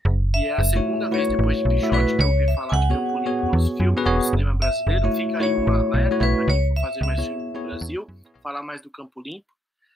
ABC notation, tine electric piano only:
X:1
M:4/4
L:1/16
Q:"Swing 16ths" 1/4=112
K:F#m
V:1 name="Tine electric piano"
z4 z [A,EFc]3 [A,EFBc]4 z [A,EFe] [A,EFB]2 | z4 z [B,FGc]3 [B,FGc]4 z [B,FGB] [B,FGc]2 | z4 z [A,EFc]3 [A,EFc]4 z [A,EFc] [A,EFc]2 | z4 z [B,EGc]3 [B,EGc]4 z [B,EGc] [B,EGc]2 |]